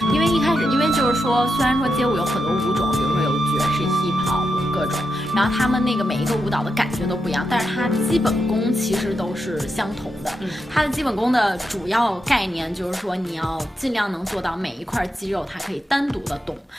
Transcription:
0.00 1.89 A2 medium
0.00 1.89 E3 soft
0.00 2.00 B3 soft
0.00 0.36 C#6 medium
0.34 0.57 D6 medium
0.56 0.68 F#6 medium
0.63 1.91 C#4 soft
0.63 1.28 E6 medium
1.23 3.84 E4 soft
1.23 1.84 C#6 medium
1.84 5.75 D2 soft
1.84 1.97 C#6 medium
1.97 6.11 D6 medium
2.47 3.18 A2 soft
3.13 4.55 D3 soft
3.83 4.60 F#3 soft
4.56 6.13 D3 soft
5.33 7.90 A3 soft
6.14 7.93 D3 soft
7.00 7.85 F#3 soft
7.77 12.21 D2 soft
7.81 12.25 A2 soft
7.86 12.30 F#3 soft
7.90 12.34 A3 soft
7.95 12.39 D4 soft
8.00 12.44 A4 soft

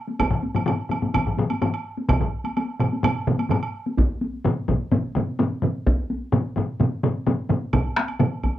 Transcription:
0.08 taiko high soft
0.19 taiko medium
0.19 taiko high medium
0.19 high woodblock medium
0.31 taiko low-mid loud
0.43 taiko high medium
0.55 taiko low-mid medium
0.55 taiko high medium
0.55 high woodblock soft
0.66 taiko low-mid loud
0.66 taiko high medium
0.66 high woodblock soft
0.89 taiko low-mid medium
0.89 taiko high medium
0.89 high woodblock soft
1.02 taiko low-mid medium
1.02 taiko high soft
1.14 taiko medium
1.14 taiko low-mid medium
1.14 taiko high medium
1.14 high woodblock medium
1.27 taiko low-mid medium
1.38 taiko low-mid loud
1.38 taiko high medium
1.50 taiko high medium
1.50 high woodblock soft
1.62 taiko low-mid loud
1.62 taiko high medium
1.62 high woodblock soft
1.74 high woodblock soft
1.97 taiko high soft
2.09 taiko loud
2.09 taiko low-mid medium
2.09 taiko mid loud
2.09 taiko high medium
2.09 high woodblock medium
2.21 taiko low-mid medium
2.21 taiko mid medium
2.44 taiko high medium
2.44 high woodblock soft
2.57 taiko high medium
2.57 high woodblock soft
2.80 taiko low-mid medium
2.80 taiko mid medium
2.80 taiko high soft
2.80 high woodblock soft
2.93 taiko high medium
3.03 taiko low-mid medium
3.03 taiko mid loud
3.03 taiko high medium
3.03 high woodblock medium
3.27 taiko low-mid medium
3.27 taiko mid loud
3.27 taiko high medium
3.39 taiko high medium
3.39 high woodblock soft
3.50 taiko low-mid loud
3.50 taiko mid medium
3.50 taiko high medium
3.50 high woodblock soft
3.63 high woodblock soft
3.86 taiko high soft
3.98 taiko loud
3.98 taiko high medium
4.10 taiko high soft
4.21 taiko high medium
4.33 taiko high soft
4.44 taiko low-mid medium
4.44 taiko mid loud
4.44 taiko high medium
4.57 taiko high soft
4.68 taiko medium
4.68 taiko low-mid medium
4.68 taiko mid medium
4.68 taiko high medium
4.91 taiko low-mid medium
4.91 taiko mid medium
4.91 taiko high medium
5.04 taiko high soft
5.15 taiko low-mid medium
5.15 taiko mid loud
5.15 taiko high medium
5.28 taiko high soft
5.39 taiko low-mid loud
5.39 taiko mid medium
5.39 taiko high medium
5.52 taiko high soft
5.62 taiko low-mid medium
5.62 taiko mid medium
5.62 taiko high medium
5.75 taiko high soft
5.87 taiko loud
5.87 taiko high medium
6.10 taiko high medium
6.22 taiko high soft
6.32 taiko low-mid loud
6.32 taiko mid loud
6.32 taiko high medium
6.45 taiko high soft
6.56 taiko low-mid medium
6.56 taiko mid medium
6.56 taiko high medium
6.80 taiko low-mid medium
6.80 taiko mid medium
6.80 taiko high medium
6.92 taiko high soft
7.03 taiko low-mid medium
7.03 taiko mid medium
7.03 taiko high medium
7.16 taiko high soft
7.27 taiko low-mid loud
7.27 taiko mid medium
7.27 taiko high medium
7.39 taiko high soft
7.49 taiko low-mid medium
7.49 taiko mid loud
7.49 taiko high medium
7.62 taiko high soft
7.73 taiko medium
7.73 taiko low-mid medium
7.73 taiko mid loud
7.73 taiko high medium
7.73 high woodblock medium
7.86 taiko high soft
7.96 taiko rim medium
7.96 taiko high medium
8.08 taiko high soft
8.08 high woodblock soft
8.19 taiko low-mid loud
8.19 taiko mid loud
8.19 taiko high medium
8.19 high woodblock soft
8.44 taiko medium
8.44 taiko high medium
8.44 high woodblock soft

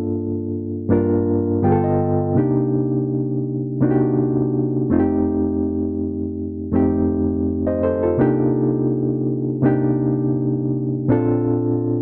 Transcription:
0.00 0.25 G2 medium
0.00 0.25 A#3 medium
0.00 0.26 D4 medium
0.00 0.26 F4 medium
0.00 0.27 A4 medium
0.89 1.61 G2 medium
0.89 1.63 A#3 medium
0.89 1.64 D4 medium
0.89 1.64 F4 medium
0.89 1.64 A#4 medium
1.62 2.22 G2 medium
1.62 2.23 D3 medium
1.62 2.23 B3 medium
1.62 2.24 F4 medium
1.62 1.72 G#4 medium
1.62 1.82 G5 medium
1.72 2.27 A4 medium
1.84 2.33 D#5 medium
2.34 3.27 C3 medium
2.34 3.27 A#3 medium
2.34 3.28 D4 medium
2.34 3.28 D#4 medium
2.34 3.29 G4 medium
3.81 4.73 C3 medium
3.81 4.73 A#3 medium
3.81 4.74 D4 medium
3.81 4.74 D#4 medium
3.81 3.90 F#4 medium
3.91 4.78 G4 medium
4.89 6.08 F2 medium
4.89 6.08 A3 medium
4.89 6.08 C4 medium
4.89 6.09 D#4 medium
4.89 4.99 F4 medium
4.99 6.13 G4 medium
6.72 7.64 F2 medium
6.72 7.65 A3 medium
6.72 7.65 C4 medium
6.72 7.66 D#4 medium
6.72 7.11 G4 medium
7.67 7.82 C5 soft
7.67 7.82 D#5 medium
7.83 8.02 A4 medium
7.83 8.02 C5 medium
8.03 8.37 F4 medium
8.03 8.37 A4 medium
8.17 9.10 C3 medium
8.17 9.10 A#3 medium
8.17 9.11 D4 medium
8.17 9.11 D#4 medium
8.17 9.11 G4 medium
9.62 10.55 C3 medium
9.62 10.55 A#3 medium
9.62 10.56 D4 medium
9.62 10.56 D#4 medium
9.62 10.56 G4 medium
11.08 12.00 A#2 medium
11.08 12.00 C4 medium
11.08 12.01 D4 medium
11.08 12.01 F4 medium
11.08 12.02 A4 medium

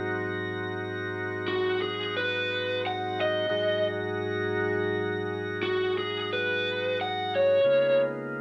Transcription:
0.00 3.46 G#2 medium
0.00 3.46 F#3 medium
0.00 3.47 C4 medium
0.00 3.47 D#4 medium
0.00 3.47 F#4 medium
0.00 3.46 A#5 medium
1.48 1.79 F#4 medium
1.82 2.13 G#4 medium
2.17 2.81 B4 medium
2.87 3.17 F#5 medium
3.21 3.85 D#5 medium
3.49 7.61 G#2 medium
3.49 7.61 F#3 medium
3.49 7.60 G#3 medium
3.49 7.60 D#4 medium
3.49 7.61 F#4 medium
3.49 7.61 A#5 medium
5.63 5.94 F#4 medium
5.98 6.29 G#4 medium
6.33 6.97 B4 medium
7.01 7.32 F#5 medium
7.35 8.00 C#5 medium
7.64 8.41 C#3 medium
7.64 8.41 G#3 medium
7.64 8.41 A#3 medium
7.64 8.41 B3 medium
7.64 8.41 D#4 medium
7.64 8.41 F4 medium

